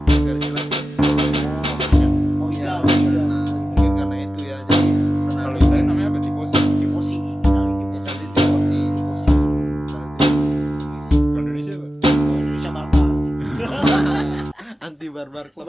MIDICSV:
0, 0, Header, 1, 3, 480
1, 0, Start_track
1, 0, Tempo, 614754
1, 1502, Time_signature, 12, 3, 24, 8
1, 4857, Tempo, 609756
1, 11386, End_track
2, 0, Start_track
2, 0, Title_t, "Grand piano"
2, 0, Program_c, 0, 0
2, 58, Note_on_c, 0, 50, 73
2, 749, Note_off_c, 0, 50, 0
2, 769, Note_on_c, 0, 38, 88
2, 1466, Note_off_c, 0, 38, 0
2, 1504, Note_on_c, 0, 31, 76
2, 2193, Note_off_c, 0, 31, 0
2, 2211, Note_on_c, 0, 31, 82
2, 2906, Note_off_c, 0, 31, 0
2, 2944, Note_on_c, 0, 43, 75
2, 3631, Note_off_c, 0, 43, 0
2, 3664, Note_on_c, 0, 31, 88
2, 4350, Note_off_c, 0, 31, 0
2, 4381, Note_on_c, 0, 31, 83
2, 5068, Note_off_c, 0, 31, 0
2, 5101, Note_on_c, 0, 31, 74
2, 5790, Note_off_c, 0, 31, 0
2, 5821, Note_on_c, 0, 43, 80
2, 6511, Note_off_c, 0, 43, 0
2, 6545, Note_on_c, 0, 31, 90
2, 7233, Note_off_c, 0, 31, 0
2, 7260, Note_on_c, 0, 38, 82
2, 7950, Note_off_c, 0, 38, 0
2, 7985, Note_on_c, 0, 38, 82
2, 8672, Note_off_c, 0, 38, 0
2, 8707, Note_on_c, 0, 50, 71
2, 9392, Note_off_c, 0, 50, 0
2, 9434, Note_on_c, 0, 38, 91
2, 10115, Note_off_c, 0, 38, 0
2, 10138, Note_on_c, 0, 38, 76
2, 10826, Note_off_c, 0, 38, 0
2, 10846, Note_on_c, 0, 38, 78
2, 11386, Note_off_c, 0, 38, 0
2, 11386, End_track
3, 0, Start_track
3, 0, Title_t, "Drums"
3, 58, Note_on_c, 9, 36, 77
3, 67, Note_on_c, 9, 38, 54
3, 136, Note_off_c, 9, 36, 0
3, 146, Note_off_c, 9, 38, 0
3, 318, Note_on_c, 9, 38, 54
3, 396, Note_off_c, 9, 38, 0
3, 436, Note_on_c, 9, 38, 52
3, 514, Note_off_c, 9, 38, 0
3, 555, Note_on_c, 9, 38, 63
3, 633, Note_off_c, 9, 38, 0
3, 798, Note_on_c, 9, 38, 64
3, 876, Note_off_c, 9, 38, 0
3, 917, Note_on_c, 9, 38, 63
3, 995, Note_off_c, 9, 38, 0
3, 1039, Note_on_c, 9, 38, 79
3, 1117, Note_off_c, 9, 38, 0
3, 1277, Note_on_c, 9, 38, 82
3, 1355, Note_off_c, 9, 38, 0
3, 1401, Note_on_c, 9, 38, 70
3, 1479, Note_off_c, 9, 38, 0
3, 1502, Note_on_c, 9, 36, 93
3, 1502, Note_on_c, 9, 42, 66
3, 1580, Note_off_c, 9, 36, 0
3, 1580, Note_off_c, 9, 42, 0
3, 1985, Note_on_c, 9, 42, 59
3, 2063, Note_off_c, 9, 42, 0
3, 2234, Note_on_c, 9, 42, 70
3, 2246, Note_on_c, 9, 38, 92
3, 2312, Note_off_c, 9, 42, 0
3, 2324, Note_off_c, 9, 38, 0
3, 2704, Note_on_c, 9, 42, 55
3, 2782, Note_off_c, 9, 42, 0
3, 2945, Note_on_c, 9, 36, 77
3, 2947, Note_on_c, 9, 42, 69
3, 3023, Note_off_c, 9, 36, 0
3, 3025, Note_off_c, 9, 42, 0
3, 3422, Note_on_c, 9, 42, 59
3, 3500, Note_off_c, 9, 42, 0
3, 3664, Note_on_c, 9, 42, 67
3, 3676, Note_on_c, 9, 38, 88
3, 3742, Note_off_c, 9, 42, 0
3, 3754, Note_off_c, 9, 38, 0
3, 4139, Note_on_c, 9, 42, 54
3, 4217, Note_off_c, 9, 42, 0
3, 4377, Note_on_c, 9, 36, 86
3, 4378, Note_on_c, 9, 42, 74
3, 4455, Note_off_c, 9, 36, 0
3, 4456, Note_off_c, 9, 42, 0
3, 4859, Note_on_c, 9, 42, 56
3, 4938, Note_off_c, 9, 42, 0
3, 5098, Note_on_c, 9, 42, 67
3, 5110, Note_on_c, 9, 38, 95
3, 5176, Note_off_c, 9, 42, 0
3, 5189, Note_off_c, 9, 38, 0
3, 5570, Note_on_c, 9, 42, 60
3, 5649, Note_off_c, 9, 42, 0
3, 5819, Note_on_c, 9, 36, 75
3, 5819, Note_on_c, 9, 42, 69
3, 5897, Note_off_c, 9, 36, 0
3, 5898, Note_off_c, 9, 42, 0
3, 6300, Note_on_c, 9, 42, 53
3, 6313, Note_on_c, 9, 38, 30
3, 6379, Note_off_c, 9, 42, 0
3, 6392, Note_off_c, 9, 38, 0
3, 6533, Note_on_c, 9, 42, 63
3, 6546, Note_on_c, 9, 38, 89
3, 6612, Note_off_c, 9, 42, 0
3, 6624, Note_off_c, 9, 38, 0
3, 7019, Note_on_c, 9, 42, 52
3, 7098, Note_off_c, 9, 42, 0
3, 7258, Note_on_c, 9, 42, 70
3, 7262, Note_on_c, 9, 36, 85
3, 7337, Note_off_c, 9, 42, 0
3, 7341, Note_off_c, 9, 36, 0
3, 7738, Note_on_c, 9, 42, 54
3, 7816, Note_off_c, 9, 42, 0
3, 7980, Note_on_c, 9, 42, 72
3, 7993, Note_on_c, 9, 38, 94
3, 8059, Note_off_c, 9, 42, 0
3, 8072, Note_off_c, 9, 38, 0
3, 8459, Note_on_c, 9, 42, 59
3, 8538, Note_off_c, 9, 42, 0
3, 8706, Note_on_c, 9, 36, 75
3, 8707, Note_on_c, 9, 42, 78
3, 8785, Note_off_c, 9, 36, 0
3, 8785, Note_off_c, 9, 42, 0
3, 9182, Note_on_c, 9, 42, 60
3, 9261, Note_off_c, 9, 42, 0
3, 9421, Note_on_c, 9, 42, 65
3, 9434, Note_on_c, 9, 38, 88
3, 9500, Note_off_c, 9, 42, 0
3, 9512, Note_off_c, 9, 38, 0
3, 9894, Note_on_c, 9, 42, 61
3, 9973, Note_off_c, 9, 42, 0
3, 10140, Note_on_c, 9, 36, 87
3, 10141, Note_on_c, 9, 42, 66
3, 10219, Note_off_c, 9, 36, 0
3, 10220, Note_off_c, 9, 42, 0
3, 10623, Note_on_c, 9, 42, 51
3, 10702, Note_off_c, 9, 42, 0
3, 10857, Note_on_c, 9, 42, 70
3, 10870, Note_on_c, 9, 38, 93
3, 10936, Note_off_c, 9, 42, 0
3, 10949, Note_off_c, 9, 38, 0
3, 11337, Note_on_c, 9, 42, 58
3, 11386, Note_off_c, 9, 42, 0
3, 11386, End_track
0, 0, End_of_file